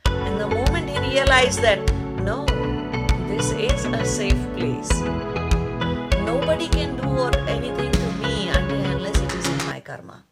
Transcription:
0.06 fm bass F#1, analog synth pad C#3 F#3 A3 F#4 A4, analog polysynth C#4 F#4 A4, clean electric guitar B4, kick
0.21 fm bass F#1
0.51 fm bass F#1, clean electric guitar A4
0.67 fm bass F#1, kick
0.96 fm bass F#1, clean electric guitar B4
1.27 fm bass F#1, clean electric guitar C#5, kick
1.42 fm bass F#2
1.57 fm bass F#1, clean electric guitar A4
1.88 fm bass F#1, kick
2.18 fm bass A1
2.48 fm bass B1, analog synth pad D3 A3 B3, analog polysynth B3 D4 A4, clean electric guitar B4, kick
2.63 fm bass B1
2.94 fm bass B1, clean electric guitar A4
3.09 fm bass B1, kick
3.39 fm bass B1, clean electric guitar B4
3.69 fm bass B1, clean electric guitar C#5, kick
3.85 fm bass B2
4.00 fm bass B1, clean electric guitar B4
4.30 fm bass B1, kick
4.60 fm bass B2
4.90 fm bass E2, analog synth pad B2 E3 G#3 E4 G#4, analog polysynth B3 E4 G#4, clean electric guitar B4, kick
5.06 fm bass E2
5.36 fm bass E2, clean electric guitar G#4
5.51 fm bass E2, kick
5.81 fm bass E2, clean electric guitar B4
6.12 fm bass E2, clean electric guitar C#5, kick
6.27 fm bass E3
6.42 fm bass E2, clean electric guitar B4
6.73 fm bass E2, kick
7.03 fm bass C#2, analog synth pad C#3 F3 G#3 F4, analog polysynth C#4 F4 G#4
7.33 fm bass C#2, clean electric guitar C#5, kick
7.48 fm bass C#2
7.78 fm bass C#2, clean electric guitar G#4
7.93 fm bass C#2, kick, snare
8.24 fm bass C#2, clean electric guitar B4
8.54 fm bass C#2, clean electric guitar C#5, kick
8.69 fm bass C#3
8.84 fm bass C#2, clean electric guitar B4
9.15 fm bass C#2, kick, clap
9.30 clap
9.45 fm bass C#3, clap
9.60 clap

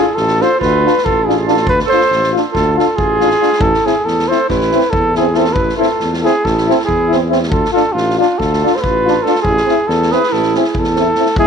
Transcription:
Already playing: clarinet E4, cornet G#4
0.15 tuba A1, clarinet F4, cornet A4, snare
0.28 snare
0.38 euphonium D4, trombone F4, clarinet A4, cornet C5, snare
0.58 clarinet F4, cornet B4, kick
0.62 tuba D2, snare
0.85 euphonium D4, trombone F4, snare
0.98 snare
1.02 tuba A1, clarinet F4, cornet A4, kick
1.23 clarinet E4, cornet G#4
1.27 euphonium D4, trombone F4, snare
1.41 clarinet F4
1.47 euphonium D4, trombone F4, cornet A4, snare
1.57 snare
1.61 clarinet F4
1.67 tuba D2, cornet B4, kick
1.79 snare
1.86 clarinet A4, cornet C5
1.91 euphonium D4, trombone F4, snare
2.01 snare
2.11 tuba A1, snare
2.23 snare
2.32 trombone F4
2.36 euphonium D4, snare
2.49 clarinet F4, cornet A4
2.55 tuba D2, kick, snare
2.74 clarinet F4, trombone F4
2.79 euphonium D4, cornet A4, snare
2.93 clarinet F4, cornet G#4
2.98 tuba A1, kick
3.20 euphonium D4, trombone F4, snare
3.30 snare
3.41 euphonium D4, trombone F4, snare
3.52 snare
3.58 tuba A1, clarinet E4, cornet A4, kick
3.74 snare
3.83 euphonium C4, clarinet E4, trombone E4, cornet G#4, snare
4.01 clarinet E4, cornet A4
4.05 tuba E2, snare
4.19 snare
4.28 euphonium C4, trombone E4, clarinet A4, cornet C5, snare
4.48 tuba A1, clarinet E4, cornet B4, kick, snare
4.61 snare
4.72 euphonium C4, trombone E4, snare
4.80 snare
4.90 clarinet E4, cornet A4, kick
4.95 tuba E2
5.13 clarinet E4, trombone E4, cornet G#4, snare
5.19 euphonium C4
5.32 trombone E4, clarinet F4, snare
5.37 euphonium C4, cornet A4
5.45 snare
5.52 clarinet E4, cornet B4, kick
5.57 tuba A1
5.69 snare
5.76 euphonium C4, trombone E4, clarinet F4, cornet A4
5.82 snare
6.00 tuba E2, snare
6.13 clarinet F4, snare
6.20 clarinet E4, trombone E4, cornet A4
6.24 euphonium C4, cornet G#4, snare
6.42 tuba A1, clarinet E4, cornet A4, kick, snare
6.57 snare
6.68 euphonium C4, trombone E4, snare
6.80 snare
6.85 clarinet E4, cornet G#4, kick
6.89 tuba E2
7.08 trombone E4, snare
7.12 euphonium C4
7.29 euphonium C4, trombone E4, snare
7.43 snare
7.48 tuba D2, clarinet F4, cornet A4
7.52 kick
7.65 snare
7.71 clarinet F4, trombone F4, cornet A4
7.76 euphonium D4, snare
7.92 tuba A1, clarinet D4, cornet F4
7.97 snare
8.10 snare
8.17 clarinet D4, euphonium D4, trombone F4, cornet F4
8.21 snare
8.37 tuba D2, clarinet F4, cornet A4, kick, snare
8.53 snare
8.64 euphonium D4, trombone F4, snare
8.76 clarinet A4, cornet C5, snare
8.80 tuba A1, clarinet F4, cornet B4, kick
9.05 euphonium D4, trombone F4, snare
9.23 euphonium D4, clarinet F4, cornet A4, snare
9.28 trombone F4
9.35 snare
9.42 clarinet E4, cornet G#4, kick
9.47 tuba A1
9.57 snare
9.65 euphonium C4, snare
9.70 trombone E4
9.85 tuba E2, clarinet E4, cornet A4
9.90 snare
10.02 snare
10.11 euphonium C4, trombone E4, clarinet G#4, cornet B4, snare
10.23 snare
10.29 tuba A1, clarinet E4, cornet A4
10.33 snare
10.43 snare
10.54 euphonium C4, clarinet E4, trombone E4, cornet G#4, snare
10.64 snare
10.75 tuba E2, clarinet E4, kick
10.79 cornet A4
10.84 snare
10.95 euphonium C4, snare
11.00 trombone E4
11.15 euphonium C4, snare
11.19 trombone E4
11.26 snare
11.36 tuba E2, euphonium G#3, clarinet E4, trombone E4, cornet G#4, kick

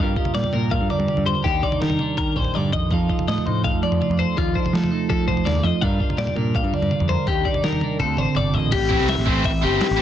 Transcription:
Already playing: clean electric guitar F5
0.00 picked electric bass G2, clean electric guitar G2 F4 G4 A#4
0.16 clean electric guitar G4, kick
0.25 floor tom, mid tom
0.35 picked electric bass A#2, clean electric guitar G3 D5, snare
0.44 floor tom, mid tom
0.53 picked electric bass A#2, clean electric guitar F4 A#4, mid tom
0.71 clean electric guitar A#4 F5, kick, floor tom
0.81 picked electric bass G2
0.90 clean electric guitar D3 D5, floor tom
0.99 picked electric bass G2, floor tom
1.08 clean electric guitar G4, mid tom
1.17 picked electric bass G2, floor tom
1.26 clean electric guitar G4 C5, floor tom
1.35 clean electric guitar A#4
1.44 picked electric bass D#2, clean electric guitar D#3 D4 D#4 G4, kick, floor tom
1.63 clean electric guitar D#4 D5, kick
1.72 floor tom, mid tom
1.80 picked electric bass D#3, clean electric guitar G3 A#4, snare
1.90 floor tom, mid tom
1.99 clean electric guitar D4, mid tom
2.17 picked electric bass D#3, clean electric guitar G4 A#4, kick, floor tom
2.36 picked electric bass A#1, clean electric guitar A#2 C5, kick, floor tom
2.45 floor tom
2.54 picked electric bass G2, clean electric guitar D3 D5, high tom
2.73 picked electric bass F2, clean electric guitar D#3 D#5, kick
2.91 picked electric bass F2, clean electric guitar F3 D#4 F4 A4 F5, kick, floor tom
3.09 clean electric guitar F4, kick
3.19 floor tom, mid tom
3.28 picked electric bass A2, clean electric guitar A3 D#5, snare
3.38 floor tom, mid tom
3.46 picked electric bass A2, clean electric guitar D#4 C5, mid tom
3.64 clean electric guitar A4 F5, kick, floor tom
3.74 picked electric bass F2
3.83 clean electric guitar F3 D5, floor tom
3.92 picked electric bass F2, floor tom
4.02 clean electric guitar F4, mid tom
4.10 picked electric bass F2, floor tom
4.19 clean electric guitar A4 C5, floor tom
4.37 picked electric bass D#2, clean electric guitar F3 D#4 F4 A4, kick, floor tom
4.55 clean electric guitar D4 C5, kick
4.65 clean electric guitar F4, floor tom, mid tom
4.73 picked electric bass F3, clean electric guitar A3 A4, snare
4.84 floor tom, mid tom
4.91 clean electric guitar D#4
5.10 picked electric bass F3, clean electric guitar A4, kick, floor tom
5.28 picked electric bass C2, clean electric guitar F3 C5, kick, floor tom
5.37 floor tom
5.45 picked electric bass D#2, clean electric guitar D#3 D5, snare, floor tom, mid tom
5.55 floor tom
5.63 picked electric bass F2, clean electric guitar F3 D#5, floor tom
5.81 clean electric guitar G2 D4 F4 A#4 F5, picked electric bass G2, kick, floor tom
6.00 clean electric guitar F4, kick
6.10 floor tom, mid tom
6.18 picked electric bass A#2, clean electric guitar G3 D5, snare
6.27 floor tom, mid tom
6.36 picked electric bass A#2, clean electric guitar D4 A#4, mid tom
6.55 clean electric guitar G4 F5, kick, floor tom
6.64 picked electric bass G2, clean electric guitar A#4
6.73 clean electric guitar D3 D5, floor tom
6.82 picked electric bass G2, floor tom
6.91 clean electric guitar F4, mid tom
7.00 picked electric bass F2, floor tom
7.09 clean electric guitar A#4 C5, floor tom
7.27 picked electric bass D#2, clean electric guitar D#3 D4 D#4 G4, kick, floor tom
7.45 clean electric guitar D#4 D5, kick
7.54 floor tom, mid tom
7.64 picked electric bass D#3, clean electric guitar G3 A#4, snare
7.73 floor tom, mid tom
7.81 clean electric guitar D4, mid tom
8.00 picked electric bass D2, clean electric guitar D3 C4 F4 A4, kick
8.17 picked electric bass A1, clean electric guitar D4 C5, mid tom
8.28 clean electric guitar F4
8.35 picked electric bass G1, clean electric guitar C3 D5, mid tom
8.54 picked electric bass A1, clean electric guitar A#2 D#5, floor tom
8.72 picked electric bass A1, clean electric guitar G4, kick, open hi-hat, crash
8.89 overdriven electric guitar E3 A3 C4 E4, kick
9.00 picked electric bass C2
9.08 clean electric guitar E5, snare, open hi-hat
9.18 picked electric bass A1
9.26 overdriven electric guitar E3 A3 C4 E4, clean electric guitar C5, kick
9.44 picked electric bass A1, clean electric guitar E5, kick, open hi-hat
9.62 picked electric bass G1, overdriven electric guitar E3 A3 C4 E4, clean electric guitar G4
9.81 snare, open hi-hat
9.91 picked electric bass A1
9.96 overdriven electric guitar E3 A3 C4 E4

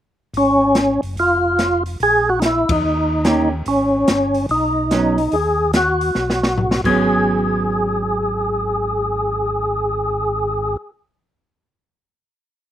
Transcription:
0.33 tonewheel organ G#1 C#4, open hi-hat
0.75 snare, closed hi-hat
1.02 tonewheel organ F#1, open hi-hat
1.16 tonewheel organ F1 F4, open hi-hat
1.59 snare, closed hi-hat
1.86 open hi-hat
2.00 tonewheel organ A#1 G#4, open hi-hat
2.29 tonewheel organ F#4
2.40 tonewheel organ D#4, snare, closed hi-hat
2.45 tonewheel organ E4
2.69 tonewheel organ E2 D#4, kick, ride
2.83 tonewheel organ D#2
3.25 hollow-body jazz guitar D#3 A#3 C#4 G4, snare, closed hi-hat
3.66 tonewheel organ G#1 C#4, open hi-hat
4.08 tonewheel organ G1, snare, closed hi-hat
4.34 open hi-hat
4.49 tonewheel organ B1 D#4, open hi-hat
4.91 hollow-body jazz guitar F#3 B3 C#4, snare, closed hi-hat
5.18 open hi-hat
5.32 tonewheel organ D#2 G#4, open hi-hat
5.73 tonewheel organ F#4, snare, closed hi-hat
6.01 open hi-hat
6.15 tonewheel organ B1, snare
6.30 snare
6.43 snare
6.58 floor tom
6.71 snare
6.84 tonewheel organ G#1 G#4, hollow-body jazz guitar F#3 B3 C#4, kick, crash

